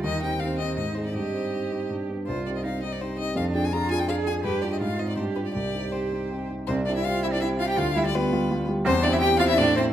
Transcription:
<<
  \new Staff \with { instrumentName = "Violin" } { \time 3/4 \key c \minor \tempo 4 = 165 ees''8 g''8 f''8 ees''8 ees''8 c''16 d''16 | ees''2 r4 | c''8 d''16 ees''16 f''8 ees''16 d''16 c''8 ees''8 | f''8 g''16 aes''16 bes''8 aes''16 g''16 f''8 aes''8 |
b'8 d''16 ees''16 f''8 ees''16 d''16 c''8 b'16 d''16 | d''4 c''4. r8 | \key c \major c''8 d''16 e''16 f''8 e''16 d''16 e''8 f''16 g''16 | f''8 e''16 d''16 b'4. r8 |
c''8 d''16 e''16 g''8 f''16 e''16 d''8 c''8 | }
  \new Staff \with { instrumentName = "Cello" } { \time 3/4 \key c \minor ees'4 c'4 ees'4 | g'2~ g'8 r8 | f'4 ees'2 | d'4 f'4 aes'4 |
g'4 f'4 g'4 | g'2~ g'8 r8 | \key c \major c'8 d'16 e'16 f'8 e'16 d'16 e'8 f'16 g'16 | f'8 e'16 d'16 b4. r8 |
c'8 d'16 e'16 g'8 f'16 e'16 d'8 c'8 | }
  \new Staff \with { instrumentName = "Grand piano" } { \time 3/4 \key c \minor ees,8 <c' ees' g'>8 <c' ees' g'>8 <c' ees' g'>8 aes,8 <c' ees' aes'>8 | g,8 <c' ees' c''>8 <c' ees' c''>8 <c' ees' c''>8 g,8 <b d' g'>8 | c,8 <c' ees' g'>8 <c' ees' g'>8 <c' ees' g'>8 <c' ees' g'>8 <c' ees' g'>8 | f,8 <d' f' aes'>8 <d' f' aes'>8 <d' f' aes'>8 <d' f' aes'>8 <d' f' aes'>8 |
g,8 <d' f' g'>8 aes,8 <c' ees'>8 g,8 <d' f' g'>8 | c,8 <c' ees' g'>8 <c' ees' g'>8 <c' ees' g'>8 <c' ees' g'>8 <c' ees' g'>8 | \key c \major c,8 <c' e' g'>8 <c' e' g'>8 <c' e' g'>8 <c' e' g'>8 <c' e' g'>8 | d,8 <g f' g'>8 <g f' g'>8 <g f' g'>8 <g f' g'>8 <g f' g'>8 |
e,8 <c' e' g'>8 <c' e' g'>8 <c' e' g'>8 a,8 <c' e' c''>8 | }
>>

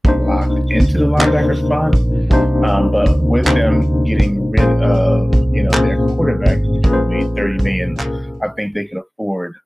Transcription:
<<
  \new Staff \with { instrumentName = "Tine electric piano" } { \time 6/8 \key c \phrygian \tempo 4. = 53 <c bes d' ees' c''>4~ <c bes d' ees' c''>16 r16 <c bes d' ees' bes' c''>4~ <c bes d' ees' bes' c''>16 r16 | <c bes d' ees' c''>4~ <c bes d' ees' c''>16 r16 <c bes d' ees' c''>4~ <c bes d' ees' c''>16 r16 | <bes, bes des' aes' c''>4~ <bes, bes des' aes' c''>16 r16 <bes, bes c' des' aes' c''>4~ <bes, bes c' des' aes' c''>16 r16 | <bes, bes des' aes' ces'' c''>4~ <bes, bes des' aes' ces'' c''>16 r16 <bes, bes des' aes' bes'>4~ <bes, bes des' aes' bes'>16 r16 | }
  \new Staff \with { instrumentName = "Fingered electric bass" } { \clef bass \time 6/8 \key c \phrygian c,4 d,4. bes,,8 | c,4 d,8 d,4 a,,8 | bes,,4 c,4. aes,,8 | bes,,4 c,8 c,4 aes,,8 | }
  \new DrumStaff \with { instrumentName = "Drums" } \drummode { \time 6/8 <hh bd>8 hh8 <hh bd>8 <hc hh>8 hh8 <hh bd>8 | <hh bd>8 hh8 <hh bd>8 <hc hh>8 hh8 <hh bd>8 | <hh bd>8 hh8 <hh bd>8 <hc hh>8 hh8 <hh bd>8 | <hh bd>8 hh8 <hh bd>8 <hc hh>8 hh8 <hh bd>8 | }
>>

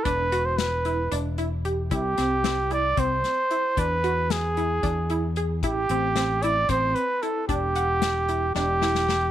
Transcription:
<<
  \new Staff \with { instrumentName = "Trumpet" } { \time 7/8 \key e \minor \tempo 4 = 113 b'8. c''16 b'4 r4. | g'4. d''8 c''4. | b'4 gis'2 r8 | g'4. d''8 c''8 b'8 a'8 |
g'2 g'4. | }
  \new Staff \with { instrumentName = "Synth pluck" } { \time 7/8 \key e \minor d'8 fis'4 e'8 d'8 e'8 g'8 | e'8 c'8 c'8 e'8 c'4 e'8 | d'8 fis'4 e'8 d'8 e'8 gis'8 | e'8 c'8 c'8 e'8 c'4 e'8 |
d'8 fis''4 e'8 d'8 e'8 g'8 | }
  \new Staff \with { instrumentName = "Fingered electric bass" } { \clef bass \time 7/8 \key e \minor e,,2 e,,4. | c,8 c,4. c,8 r4 | e,2 e,4. | a,,8 a,,4. a,,8 r4 |
e,,2 e,,4. | }
  \new DrumStaff \with { instrumentName = "Drums" } \drummode { \time 7/8 <hh bd>8 hh8 <hh sn>8 hh8 hh8 hh8 hh8 | <hh bd>8 <hh sn>8 <hh sn>8 hh8 <hh bd>8 <hh sn>8 hh8 | <hh bd>8 hh8 <hh sn>8 hh8 <hh bd>8 hh8 hh8 | <hh bd>8 hh8 <hh sn>8 hh8 <hh bd>8 hh8 hh8 |
<hh bd>8 hh8 <hh sn>8 hh8 sn8 sn16 sn16 sn8 | }
>>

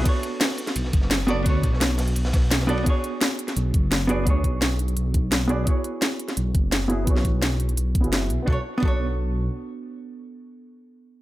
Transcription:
<<
  \new Staff \with { instrumentName = "Hollow-body jazz guitar" } { \time 4/4 \key b \dorian \tempo 4 = 171 <b d' fis' a' cis''>2.~ <b d' fis' a' cis''>8 <b d' fis' a' d''>8 | <b d' fis' a' cis''>2.~ <b d' fis' a' cis''>8 <b d' fis' a' d''>8 | <b d' fis' gis' cis''>2.~ <b d' fis' gis' cis''>8 <b d' fis' gis' d''>8 | <b d' fis' gis' cis''>2.~ <b d' fis' gis' cis''>8 <b d' fis' gis' d''>8 |
<b e' fis' gis' cis''>2.~ <b e' fis' gis' cis''>8 <b e' fis' gis' e''>8 | <b e' fis' gis' cis''>2~ <b e' fis' gis' cis''>8. <b e' fis' gis' e''>4~ <b e' fis' gis' e''>16 | <b d' fis' a' cis''>16 r8. <b d' fis' a' cis''>2.~ | <b d' fis' a' cis''>1 | }
  \new Staff \with { instrumentName = "Detuned saw bass" } { \clef bass \time 4/4 \key b \dorian r2 b,,8 fis,,16 fis,,4~ fis,,16 | d,8 a,,16 b,,4~ b,,16 b,,2 | r2 b,,8 fis,,16 fis,,4~ fis,,16 | d,8 b,,16 b,,4~ b,,16 b,,2 |
r2 b,,8 fis,,16 fis,,4~ fis,,16 | b,,8 a,,16 b,,4~ b,,16 b,,8 b,,16 fis,,8. b,,16 r16 | b,,16 r8. b,,2 r4 | r1 | }
  \new DrumStaff \with { instrumentName = "Drums" } \drummode { \time 4/4 <hh bd cymr>8 <hh cymr>8 <hh hho sn>8 <hh cymr>16 <hh sn>16 <hh cymr>16 sn16 <hh bd cymr>16 sn16 <hh cymr sn>8 <hh cymr>8 | <hh bd cymr>8 <hh bd cymr>16 sn16 <hh cymr sn>16 cymr16 <hh hho sn>16 hh16 <hh cymr>16 <hho sn>16 <hh bd cymr sn>8 <hh cymr sn>16 <cymr sn>16 hh16 cymr16 | <hh bd>8 hh8 <hh sn>8 hh16 <hh sn>16 hh8 <hh bd>8 <hh sn>8 hh8 | <hh bd>8 <hh bd>8 <hh sn>8 hh16 hh16 hh8 <hh bd>8 <hh sn>8 hh8 |
<hh bd>8 hh8 <hh sn>8 hh16 <hh sn>16 hh8 <hh bd>8 <hh sn>8 hh8 | <hh bd>16 sn16 <hh bd>8 <hh sn>8 hh16 hh16 hh8 <hh bd>16 hh16 <hh sn>8 hh8 | bd4 bd4 r4 r4 | r4 r4 r4 r4 | }
>>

